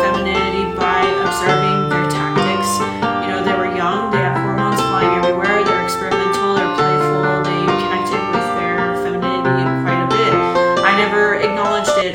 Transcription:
0.00 1.07 F3 medium
0.00 1.05 C4 medium
0.00 0.14 G4 medium
0.00 0.37 A4 medium
0.00 0.14 C5 medium
0.14 1.55 G4 medium
0.14 0.20 G4 medium
0.35 0.76 A4 medium
0.35 0.81 A4 medium
0.81 1.01 G4 medium
0.81 2.13 A4 medium
1.02 1.25 G4 medium
1.25 1.90 D4 medium
1.25 1.48 F4 medium
1.46 2.40 D3 medium
1.46 2.15 A4 medium
1.91 3.59 D4 medium
2.15 2.37 G4 medium
2.36 3.74 G2 medium
2.36 2.82 F4 medium
2.36 3.63 A#4 medium
2.80 2.87 G4 medium
2.80 3.53 A4 medium
3.02 3.46 A#3 medium
3.02 3.87 G4 medium
3.47 5.07 A#3 medium
3.91 4.57 C4 medium
4.13 5.07 C3 medium
4.36 5.07 E4 medium
4.58 6.38 C4 medium
4.72 4.78 A#4 medium
4.78 5.23 A4 medium
5.01 6.39 F3 medium
5.01 5.68 A4 medium
5.23 5.29 C5 medium
5.44 5.66 G4 medium
5.44 6.87 G4 medium
5.66 6.11 A4 medium
6.11 6.33 G4 medium
6.11 7.43 A4 medium
6.34 6.57 G4 medium
6.56 7.23 D4 medium
6.56 6.79 F4 medium
6.78 7.72 D3 medium
6.78 7.41 A4 medium
7.00 8.52 F4 medium
7.23 8.91 D4 medium
7.44 7.68 G4 medium
7.68 9.05 G2 medium
7.68 8.13 F4 medium
7.68 8.95 A#4 medium
8.11 8.32 G4 medium
8.11 8.84 A4 medium
8.33 8.78 A#3 medium
8.33 9.18 G4 medium
8.78 10.38 A#3 medium
9.22 9.88 C4 medium
9.45 10.38 C3 medium
9.66 10.38 E4 medium
9.88 11.68 C4 medium
10.11 10.52 A4 medium
10.32 11.70 F3 medium
10.32 10.98 A4 medium
10.55 10.76 C5 medium
10.76 12.02 G4 medium
10.76 11.64 D5 medium
10.98 11.42 A4 medium
11.42 12.02 A4 medium
11.65 11.87 E5 medium
11.87 12.02 D4 medium
11.87 12.02 D5 medium

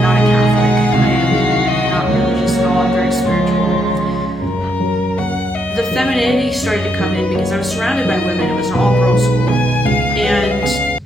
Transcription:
0.00 0.19 B1 soft
0.00 0.89 D#3 soft
0.00 0.90 G#3 soft
0.00 0.95 G#4 soft
0.00 0.55 D#5 medium
0.19 0.89 G#3 soft
0.19 0.90 D#4 soft
0.19 0.90 G#4 soft
0.55 0.94 F#5 medium
0.92 1.29 C2 soft
0.92 2.10 D#3 soft
0.92 2.10 G#3 soft
0.92 2.07 F#4 soft
0.92 1.69 F5 medium
1.31 2.03 F#3 soft
1.31 2.04 D#4 soft
1.31 2.04 G#4 soft
1.68 2.06 D#5 medium
2.06 2.45 C#2 soft
2.06 3.24 C#3 soft
2.06 3.26 A#3 soft
2.06 3.27 F#4 soft
2.06 3.98 C#5 soft
2.47 3.21 F#3 soft
2.47 3.22 C#4 soft
2.47 3.22 A#4 soft
3.25 3.63 C#2 soft
3.25 3.66 F3 soft
3.25 4.21 G#3 soft
3.25 4.21 F4 soft
3.64 4.03 D#3 soft
3.64 4.37 F3 soft
3.64 4.38 C#4 soft
3.64 4.38 G#4 soft
4.04 4.41 C#3 soft
4.41 4.79 F#2 soft
4.41 5.19 A#4 soft
4.80 5.88 F#3 soft
4.80 5.88 C#4 soft
4.80 5.88 A#4 soft
5.17 5.45 C#3 soft
5.17 5.46 A#3 soft
5.17 5.46 F#4 soft
5.17 5.56 F#5 soft
5.55 6.30 D#5 medium
5.91 6.59 F#3 soft
5.91 6.59 C#4 soft
5.91 6.59 A#4 soft
6.27 6.54 C#3 soft
6.27 6.55 A#3 soft
6.27 6.54 F#4 soft
6.27 6.65 C#5 soft
6.62 6.97 F#2 soft
6.62 7.17 D#5 medium
6.99 8.01 F#3 soft
6.99 8.01 D#4 soft
6.99 8.01 A#4 soft
7.17 7.36 B4 soft
7.34 7.61 D#3 soft
7.34 7.61 A#3 soft
7.34 7.61 F#4 soft
7.34 7.72 C#5 soft
7.71 8.42 D#5 medium
8.05 8.71 F#3 soft
8.05 8.71 D#4 soft
8.05 8.71 A#4 soft
8.39 8.66 D#3 soft
8.39 8.66 A#3 soft
8.39 8.66 F#4 soft
8.39 8.75 A#4 medium
8.74 9.10 B1 soft
8.74 9.49 B4 medium
9.11 9.81 G#3 soft
9.11 9.82 D#4 soft
9.11 9.82 B4 soft
9.47 9.76 D#3 medium
9.47 9.76 B3 soft
9.47 9.76 G#4 soft
9.47 9.87 G#5 medium
9.85 10.22 C#2 soft
9.85 10.24 F5 medium
10.23 10.98 G#3 soft
10.23 10.98 C#4 soft
10.23 10.98 B4 soft
10.23 10.35 F#5 medium
10.34 10.44 F5 medium
10.43 10.53 D#5 medium
10.51 10.60 F5 medium
10.61 10.92 C#3 soft
10.61 10.93 B3 soft
10.61 10.92 G#4 soft
10.61 10.98 F5 medium

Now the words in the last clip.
not a Catholic. I am not religious at all. I'm very spiritual. The femininity started to come in because I was surrounded by women. It was an all girls school. And